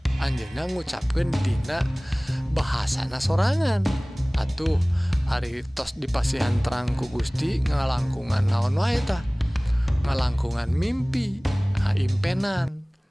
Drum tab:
CC |x---------------|----------------|----------------|----------------|
HH |--x-x-x-x-x-x-x-|x-x-x-x-x-x-x-x-|x-x-x-x-x-x-x-x-|x-x-x-x---------|
SD |-----o--o-------|--------o-------|--------o-------|-----o--o-------|
FT |----------------|----------------|----------------|--------------oo|
BD |o----------o-o--|o----------o-o--|o----------o-o--|o--------o-oo---|

CC |----------------|
HH |x-x-x-x-x-x-x-x-|
SD |--------o-------|
FT |----------------|
BD |o-------o-o-----|